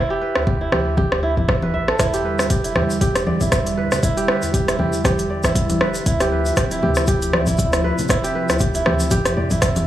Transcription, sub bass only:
0.36 D2
0.72 D2
1.49 E2
1.74 A1
1.99 E2
2.76 E2
4.42 E2
4.79 E2
5.81 E1
6.06 D2
6.82 D2
8.49 D2
8.86 D2
9.11 F2

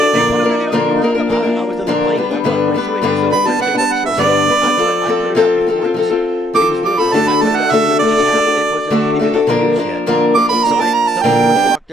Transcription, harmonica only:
Already playing: D5
3.32 B5
3.47 A5
3.62 F#5
3.78 A5
3.93 F#5
4.06 E5
4.20 D5
6.55 D6
6.85 D6
6.99 B5
7.13 A5
7.28 B5
7.41 A5
7.56 F#5
7.72 E5
7.99 D5
10.35 D6
10.49 B5
10.64 A#5
10.81 A5
10.94 A#5
11.08 A5
11.22 G5

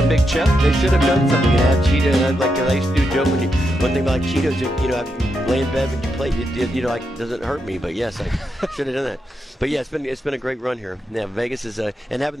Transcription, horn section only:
0.46 G#3 F4 C5
0.88 G#3 F4 C5
1.29 G#3 F4 C5
8.55 A#3 F#4 C#5
9.67 A#3 F#4 C#5
9.95 A#3 F#4 C#5

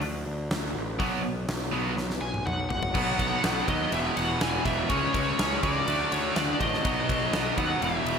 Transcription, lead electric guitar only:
2.21 G#5
2.46 F#5
2.69 F#5
3.68 D#5
3.93 E5
4.16 F#5
4.42 G#5
4.66 E5
4.89 C#5
5.13 C#5
5.63 D5
6.13 C#5
6.37 D5
6.61 D#5
7.58 F#5
7.83 E5

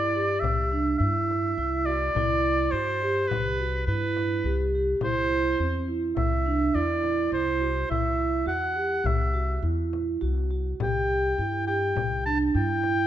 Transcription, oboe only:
Already playing: D5
0.40 E5
0.98 E5
1.86 D5
2.71 C5
3.28 B4
3.87 B4
5.04 C5
6.17 E5
6.75 D5
7.33 C5
7.90 E5
8.47 F#5
9.06 E5
10.83 G5
11.67 G5
12.26 A5
12.56 G5

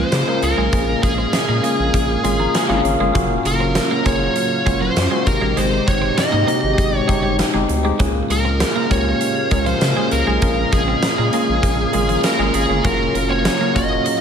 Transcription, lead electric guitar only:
Already playing: C5
0.43 A#4
1.03 G#4
3.47 A#4
4.06 C#5
4.82 C5
5.27 A#4
5.58 C5
5.88 C#5
6.18 D#5
6.98 C#5
8.31 A#4
8.92 C#5
9.67 C5
10.12 A#4
10.73 G#4
12.24 A#4
12.55 G#4
12.85 A#4
13.30 C#5
13.76 D#5

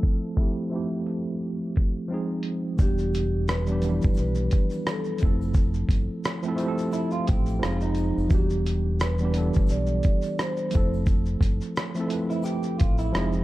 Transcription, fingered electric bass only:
2.80 E1
4.05 G1
4.18 B1
5.23 F1
5.89 G1
7.30 A1
7.63 F1
8.18 F1
8.31 E1
9.57 G1
9.70 B1
10.76 F1
11.41 G1
12.82 A1
13.15 F1

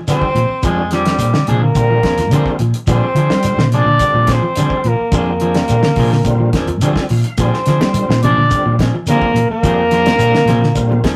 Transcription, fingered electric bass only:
0.35 A#2
0.49 muted fingered electric bass stroke
0.63 F2
1.19 A#2
1.48 A#2
1.75 A#2
2.03 F2
2.18 F2
2.33 D3
2.59 A#2
2.87 A#2
3.15 D3
3.30 G3
3.57 A#2
3.85 A#2
4.14 A#2
4.84 A#2
4.99 muted fingered electric bass stroke
5.12 F2
5.70 A#2
5.96 A#2
6.25 A#2
6.53 F2
6.68 F2
6.83 D3
7.10 A#2
7.38 A#2
7.67 D3
7.79 G3
8.09 A#2
8.37 A#2
8.66 A#2
9.34 A#2
9.50 muted fingered electric bass stroke
9.63 F2
10.18 A#2
10.45 A#2
10.76 A#2
11.04 F2

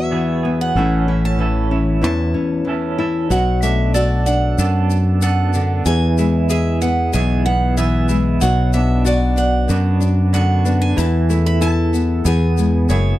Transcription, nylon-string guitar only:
Already playing: E2 B3 F#4
0.12 E3
0.45 B3
0.76 A2 E3 A3 C#4 E4
1.08 E4
1.39 E3
1.71 C#4
2.02 E2 E4
2.34 C#4
2.65 E3
2.98 E4
3.30 B2 F#4
3.63 A3
3.95 F#4
4.28 D4
4.59 F#2
5.55 D3
5.87 E2 G#4
6.19 G#3
6.51 G#4
6.83 B3
7.14 B2
7.46 B3
7.78 E3
8.10 G#3
8.41 B2 F#4
8.74 B3
9.05 F#4
9.36 D4
9.68 F#2
10.00 D4
10.33 D3
10.65 B3
10.96 E2 E4
11.30 A3
11.61 E4
11.93 B3
12.26 E2 G#4
12.58 G#3
12.89 F#2

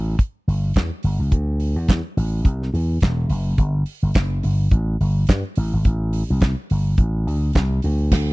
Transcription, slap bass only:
Already playing: A1
0.47 G1
0.76 E2
1.04 G1
1.19 C#2
1.32 D2
1.76 E2
2.17 A1
2.45 C2
2.73 E2
3.02 E1
3.30 F#1
3.59 G1
4.02 G1
4.15 F#1
4.43 G1
4.71 A1
5.00 G1
5.29 G2
5.57 A1
5.73 G#1
5.85 A1
6.30 C2
6.71 G1
6.98 A1
7.27 D2
7.55 C2
7.84 D2
8.12 D2

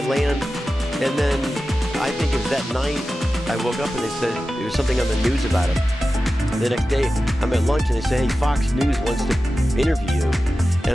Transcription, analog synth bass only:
4.74 A1
5.50 E2
5.63 A1
6.01 G1
6.40 A1
6.52 A2
6.78 A1
7.54 E2
7.67 A1
8.05 G1
8.43 A1
8.56 G1
8.81 F1
9.57 C2
9.70 F1
10.08 D2
10.46 F1
10.59 F2
10.85 F1

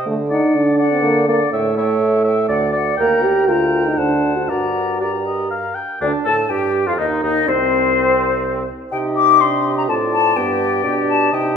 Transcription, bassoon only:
0.06 D3
0.54 D3
1.02 D3
1.52 A2
2.00 A2
2.49 D2
2.99 D#2
3.48 D2
3.97 D2
4.49 G2
6.01 D2
6.25 A2
6.50 G2
6.87 F2
6.99 D#2
7.23 D#2
7.48 C2
8.93 C3
9.89 A2
10.36 G2
10.84 B2
11.32 C3

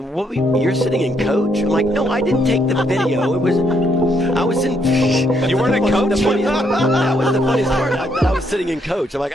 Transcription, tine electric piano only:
0.36 C3 C4 G4 D#5
1.18 G#3 D#4 G4
1.23 C5
2.31 C3 C4 G4
2.35 D#5
3.42 F3 C4 G4
3.48 G#4
4.84 C3 C4 G4 D#5
5.67 G#3 D#4 G4
5.72 C5
6.79 C3 C4 G4
6.84 D#5

